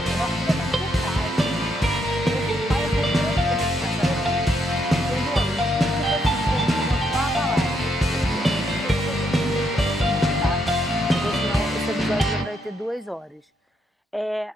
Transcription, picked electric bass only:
X:1
M:4/4
L:1/8
Q:1/4=136
K:Fmix
V:1 name="Picked electric bass" clef=bass
F,,, A,,, F,,, F,,, F,,,2 A,,,2 | G,,, G,,, G,,,2 G,,, G,,, G,,, F,,, | F,,, A,,, F,,, F,,, F,,,2 F,,,2 | G,,, G,,, G,,,2 G,,, G,,, E,, F,,, |
F,,, A,,, F,,, F,,, F,,,2 A,,,2 | G,,, G,,, G,,,2 G,,, G,,, G,,, F,,, | F,,, A,,, F,,, C,, D,,2 A,,, G,,, | z8 |]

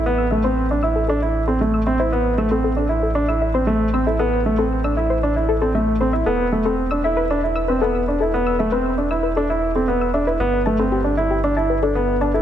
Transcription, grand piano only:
X:1
M:4/4
L:1/16
Q:1/4=116
K:Am
V:1 name="Grand piano"
B,2 A, C2 D E2 D E2 C A,2 C E | B,2 A, C2 D E2 D E2 C A,2 C E | B,2 A, C2 D E2 D E2 C A,2 C E | B,2 A, C2 D E2 D E2 C B,2 D E |
B,2 A, C2 D E2 D E2 C B,2 D E | B,2 A, C2 D E2 D E2 D B,2 D E |]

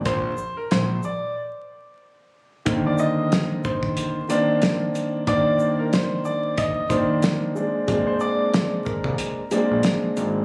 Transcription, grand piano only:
X:1
M:4/4
L:1/8
Q:"Swing 16ths" 1/4=92
K:Cm
V:1 name="Grand piano"
z8 | [D,E,B,C]4- [D,E,B,C] [E,B,CD]3 | [E,B,CD]4- [E,B,CD] [E,B,CD]2 [A,B,CD] | [A,B,CD]4- [A,B,CD] [A,B,CD]3 |]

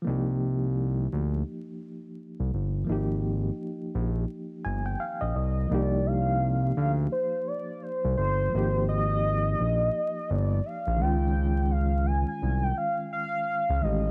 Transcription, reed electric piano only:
X:1
M:4/4
L:1/16
Q:"Swing 16ths" 1/4=85
K:Cm
V:1 name="Reed electric piano"
z16 | z8 z2 a g f e3 | z16 | z16 |
z16 |]
V:2 name="Reed electric piano"
[F,B,EG]16 | [F,B,EG]12- [F,B,EG]2 z2 | [F,B,EG]16 | [F,B,EG]12- [F,B,EG]2 [E,A,_DF]2- |
[E,A,_DF]12- [E,A,DF]2 [E,A,DG]2 |]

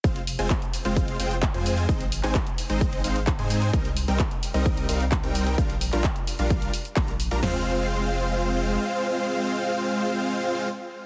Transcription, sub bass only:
X:1
M:4/4
L:1/16
Q:1/4=130
K:Fm
V:1 name="Sub bass" clef=bass
F,,,3 F,,, z3 F,,,3 F,,,3 F,,3 | A,,,3 A,,, z3 A,,,3 A,,,3 A,,3 | C,,3 C,, z3 C,,3 C,,3 C,,3 | B,,,3 B,,, z3 B,,,3 z2 B,,,3 B,,, |
F,,,12 z4 | z16 |]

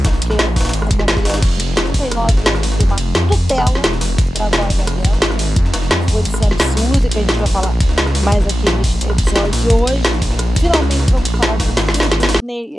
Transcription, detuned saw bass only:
X:1
M:4/4
L:1/8
Q:1/4=174
K:Fm
V:1 name="Detuned saw bass" clef=bass
B,,, B,,, B,,,2 A,,,4 | F,,,4- F,,, A,,,3 | F,, F,,, F,,2 F,,,3 F,,, | F,,,4- F,,, A,,,3 |
F,, F,,, F,,2 A,,,2 C,,2 | B,,,4- B,,, D,,3 | B,,, B,,, B,,,2 B,,,3 B,,, | B,,,4- B,,, D,,3 |
B,,, B,,, B,,,2 A,,,4 |]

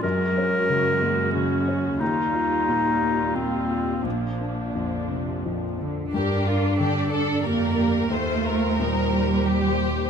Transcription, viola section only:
X:1
M:3/4
L:1/8
Q:1/4=89
K:Eblyd
V:1 name="Viola section"
[_A,_G]6 | [G,F]6 | [F,D]4- [F,D] z | [K:Gm] B2 A2 G2 |
F2 E G3 |]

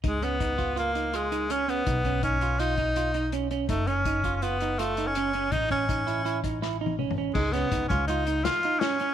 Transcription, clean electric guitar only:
X:1
M:5/4
L:1/8
Q:1/4=164
K:Dbmix
V:1 name="Clean electric guitar"
E D E F F E F E D D | E D E F F E F E D D | E D E F F E F E D D | E ^C E =E E _E =E _E C C |
E D E F F E F E D D |]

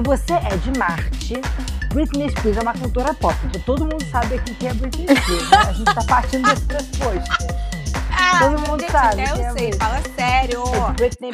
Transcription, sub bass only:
X:1
M:4/4
L:1/16
Q:"Swing 16ths" 1/4=129
K:Cm
V:1 name="Sub bass" clef=bass
z3 C,, z C,, z2 C,, z B,,, z B,,, z C,, G,,,- | G,,, z2 C,, z C,, z2 C,, z2 C,, z C,,2 C,, | z3 C,, z C,, z2 C,, z B,,, z4 C,, | z3 C,, z C,, z2 C,, z2 C,, z C,,2 C,, |
z3 C,, z C,, z2 C,, z B,,, z B,,, z C,, G,,,- | G,,, z2 C,, z C,, z2 C,, z2 C,, z C,,2 C,, |]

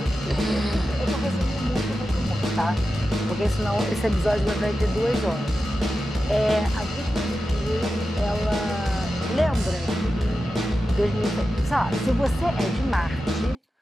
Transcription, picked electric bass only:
X:1
M:4/4
L:1/8
Q:1/4=177
K:Fphr
V:1 name="Picked electric bass" clef=bass
D,, D,, D,, D,, D,, D,, D,, G,, | A,,, A,,, A,,, A,,, G,,, A,, A,,, A,, | A,,, A,,, A,,, A,,, A,,, A,,, A,,, D,, | D,, D,, D,, D,, B,,, D, D,, D, |
D,, D,, D,, D,, D,, D,, E,, _F,,, | _F,,, F,,, F,,, F,,, D,, _F,, F,,, F,, | F,,, F,,, F,,, F,,, F,,, F,,, F,,, C,, | B,,, F,,, F,,, B,,, B,,,2 B,,,2 |
B,,, A,,, B,,,2 D,, B,,, B,,,2 | E,, B,,, B,,, E,, E,,2 E,,2 |]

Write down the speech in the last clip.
O que- o que- o que- eu vou resumir muito, muito, muito, tá? Porque senão esse episódio vai, vai ter duas horas. É, a Britney Spears, ela lembra que em 2007, sei lá, se você é de Marte,